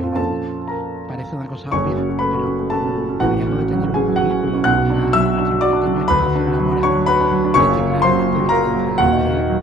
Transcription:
Already playing: F2 F3 C4 A4 A5
0.03 F4
0.12 A#2 F3 C#4 F4 A5
0.17 A4
0.68 A#4 A#5
1.72 F#1 F#2 C#5 C#6
1.86 F#4
1.97 C#4
2.10 F#4
2.19 A3 B4 B5
2.34 F#4
2.47 C#4
2.59 A3
2.70 F#4 A4 A5
2.85 C#4
2.97 A3
3.09 C#4
3.20 A1 A2 F#4 F#5
3.34 F#4
3.46 C#4
3.59 F#4
3.73 F#3
3.84 F#4
3.94 C#4 G#4 G#5
4.08 F#3
4.16 F#4 F#5
4.30 C#4
4.43 F#3
4.55 C#4
4.64 B1 B2 F#5 F#6
4.78 F#4
4.90 D4
5.03 F#4
5.13 F#3 E5 E6
5.26 F#4
5.38 D4
5.50 F#3
5.61 F#4 D5 D6
5.73 D4
5.85 F#3
5.97 D4
6.08 D2 B4 B5
6.23 F#4
6.36 D4
6.47 F#4
6.60 F#3
6.72 F#4
6.83 D4 C#5 C#6
6.95 F#3
7.06 F#4 B4 B5
7.21 D4
7.31 F#3
7.45 D4
7.54 F#1 F#2 C#5 C#6
7.69 F4
7.80 A#3
7.91 F4
8.02 F#3 C5 C6
8.15 F4
8.28 A#3
8.39 F#3
8.49 F4 A#4 A#5
8.63 A#3
8.74 F#3
8.87 A#3
8.98 D#1 D#2 F#4 F#5
9.13 D#4
9.25 A#3
9.37 D#4
9.50 F#3

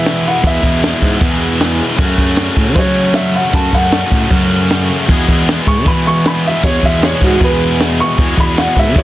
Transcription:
Already playing: E2 B2 E3 G#3 B3 E4 G#4 B4 E5 F#5
0.05 snare, open hi-hat
0.24 F#5, open hi-hat
0.41 E2 B2 E3 G#3 B3 G#4, kick, open hi-hat
0.46 E4 E5
0.63 E2, kick, open hi-hat
0.83 snare, open hi-hat
1.01 G#2, kick, open hi-hat
1.18 E2 B2 E3 G#3 B3 G#4, kick, open hi-hat
1.40 open hi-hat
1.60 snare, open hi-hat
1.79 open hi-hat
1.95 F#2 C#3 F#3 A3 C#4 F#4 A4, kick, open hi-hat
2.18 F#2, kick, open hi-hat
2.36 snare, open hi-hat
2.56 A2, kick, open hi-hat
2.74 F#2 C#3 F#3 A3 C#4 F#4 C5, kick, open hi-hat
2.79 C#5
2.94 open hi-hat
3.13 E5, snare, open hi-hat
3.33 F#5, open hi-hat
3.51 F#2 C#3 F#3 A3 C#4 F#4 A5, kick, open hi-hat
3.72 F#2 F#5, kick, open hi-hat
3.92 snare, open hi-hat
4.11 A2, kick, open hi-hat
4.29 F#2 C#3 F#3 A3 C#4 F#4, kick, open hi-hat
4.50 open hi-hat
4.70 snare, open hi-hat
4.90 open hi-hat
5.07 E2 B2 E3 G#3 B3 F#4 G#4 E5, kick, open hi-hat, tambourine
5.28 E2, kick, open hi-hat, tambourine
5.47 snare, open hi-hat, tambourine
5.58 tambourine
5.67 G#2 C#6, kick, open hi-hat, tambourine
5.85 E2 B2 E3 G#3 B3 G#4 B5, kick, open hi-hat
6.05 C#6, open hi-hat, tambourine
6.25 B5, snare, open hi-hat, tambourine
6.35 tambourine
6.45 E5, open hi-hat
6.61 E2 B2 E3 G#3 B3 G#4 C#5, kick, open hi-hat, tambourine
6.82 E2 E5, kick, open hi-hat, tambourine
7.02 C#5, snare, open hi-hat, tambourine
7.21 G#2 F#4, kick, open hi-hat, tambourine
7.39 E2 B2 E3 G#3 B3 G#4, kick, open hi-hat
7.44 B4
7.59 open hi-hat, tambourine
7.79 snare, open hi-hat, tambourine
7.88 tambourine
8.00 C#6, open hi-hat
8.17 E2 B2 E3 G#3 B3 G#4 D5, kick, open hi-hat, tambourine
8.37 E2 B5, kick, open hi-hat, tambourine
8.56 F#5, snare, open hi-hat, tambourine
8.76 G#2 E5, kick, open hi-hat, tambourine
8.95 E2 B2 E3 G#3 B3 G#4 C#5, kick, open hi-hat

